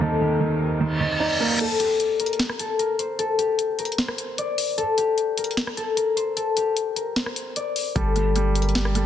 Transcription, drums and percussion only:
1.60 closed hi-hat medium
1.60 crash loud
1.80 closed hi-hat medium
2.00 closed hi-hat medium
2.20 closed hi-hat medium
2.26 closed hi-hat medium
2.33 closed hi-hat soft
2.39 snare loud
2.39 closed hi-hat medium
2.49 cross-stick medium
2.59 closed hi-hat medium
2.79 closed hi-hat medium
2.99 closed hi-hat medium
3.19 closed hi-hat medium
3.39 closed hi-hat medium
3.59 closed hi-hat medium
3.79 closed hi-hat medium
3.85 closed hi-hat medium
3.92 closed hi-hat soft
3.98 snare loud
3.98 closed hi-hat medium
4.08 cross-stick medium
4.18 closed hi-hat medium
4.38 closed hi-hat medium
4.58 open hi-hat medium
4.78 closed hi-hat medium
4.98 closed hi-hat medium
5.18 closed hi-hat medium
5.38 closed hi-hat medium
5.44 closed hi-hat medium
5.51 closed hi-hat soft
5.57 snare loud
5.57 closed hi-hat medium
5.67 cross-stick medium
5.77 closed hi-hat medium
5.97 closed hi-hat medium
6.17 closed hi-hat medium
6.37 closed hi-hat medium
6.57 closed hi-hat medium
6.77 closed hi-hat medium
6.96 closed hi-hat medium
7.16 snare loud
7.16 closed hi-hat medium
7.26 cross-stick medium
7.36 closed hi-hat medium
7.56 closed hi-hat medium
7.76 open hi-hat medium
7.96 kick loud
7.96 closed hi-hat medium
8.16 closed hi-hat medium
8.36 closed hi-hat medium
8.55 closed hi-hat medium
8.62 closed hi-hat medium
8.69 closed hi-hat soft
8.75 snare loud
8.75 closed hi-hat medium
8.85 cross-stick medium
8.95 closed hi-hat medium

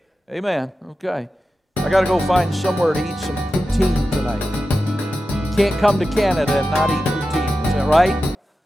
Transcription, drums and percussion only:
1.76 pandeiro medium
1.93 pandeiro soft
2.06 pandeiro medium
2.19 pandeiro medium
2.36 pandeiro medium
2.52 pandeiro soft
2.64 pandeiro medium
2.77 pandeiro soft
2.95 pandeiro medium
3.11 pandeiro soft
3.23 pandeiro medium
3.37 pandeiro medium
3.54 pandeiro medium
3.70 pandeiro soft
3.82 pandeiro medium
3.96 pandeiro soft
4.12 pandeiro medium
4.28 pandeiro soft
4.41 pandeiro medium
4.54 pandeiro medium
4.71 pandeiro medium
4.87 pandeiro soft
4.99 pandeiro medium
5.13 pandeiro medium
5.29 pandeiro medium
5.45 pandeiro soft
5.58 pandeiro medium
5.71 pandeiro soft
5.88 pandeiro medium
6.04 pandeiro soft
6.17 pandeiro medium
6.31 pandeiro medium
6.47 pandeiro medium
6.63 pandeiro soft
6.75 pandeiro medium
6.88 pandeiro medium
7.06 pandeiro medium
7.21 pandeiro soft
7.33 pandeiro medium
7.47 pandeiro medium
7.64 pandeiro medium
7.80 pandeiro soft
7.92 pandeiro medium
8.06 pandeiro soft
8.23 pandeiro medium

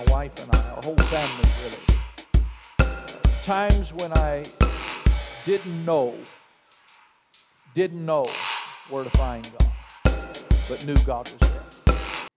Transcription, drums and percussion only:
0.07 kick loud
0.07 closed hi-hat medium
0.07 cabasa medium
0.37 closed hi-hat medium
0.52 kick medium
0.52 cross-stick medium
0.52 closed hi-hat medium
0.52 cabasa medium
0.82 closed hi-hat soft
0.82 cabasa medium
0.98 kick loud
0.98 cross-stick medium
0.98 closed hi-hat medium
0.98 long guiro medium
1.26 closed hi-hat soft
1.26 cabasa soft
1.42 kick loud
1.42 open hi-hat medium
1.42 cabasa medium
1.72 closed hi-hat soft
1.88 kick loud
1.88 closed hi-hat medium
1.88 cabasa medium
2.18 closed hi-hat soft
2.34 kick medium
2.34 closed hi-hat medium
2.34 cabasa medium
2.63 cabasa medium
2.79 kick loud
2.79 cross-stick loud
2.79 closed hi-hat loud
3.08 closed hi-hat medium
3.08 cabasa soft
3.24 kick medium
3.24 open hi-hat medium
3.24 cabasa medium
3.53 closed hi-hat soft
3.70 kick loud
3.70 closed hi-hat loud
3.70 cabasa medium
3.99 closed hi-hat medium
4.15 kick medium
4.15 cross-stick medium
4.15 closed hi-hat medium
4.15 cabasa medium
4.44 closed hi-hat soft
4.44 cabasa medium
4.61 kick loud
4.61 cross-stick medium
4.61 closed hi-hat loud
4.61 long guiro medium
4.89 closed hi-hat soft
4.89 cabasa soft
5.05 kick medium
5.05 open hi-hat medium
5.05 cabasa medium
5.52 cabasa medium
5.96 cabasa medium
6.25 cabasa medium
6.71 cabasa soft
6.88 cabasa medium
7.34 cabasa medium
7.78 cabasa medium
8.09 cabasa medium
8.25 long guiro medium
8.53 cabasa soft
8.68 cabasa medium
9.14 kick loud
9.14 closed hi-hat medium
9.14 cabasa medium
9.44 closed hi-hat soft
9.60 kick medium
9.60 closed hi-hat medium
9.60 cabasa medium
9.89 cabasa medium
10.05 kick loud
10.05 cross-stick loud
10.05 closed hi-hat medium
10.33 closed hi-hat medium
10.33 cabasa soft
10.50 kick medium
10.50 open hi-hat medium
10.50 cabasa medium
10.80 closed hi-hat soft
10.96 kick loud
10.96 closed hi-hat medium
10.96 cabasa medium
11.26 closed hi-hat medium
11.41 kick medium
11.41 cross-stick medium
11.41 closed hi-hat medium
11.41 cabasa medium
11.71 cabasa medium
11.87 kick loud
11.87 cross-stick loud
11.87 closed hi-hat medium
11.87 long guiro medium
12.14 closed hi-hat soft
12.14 cabasa soft

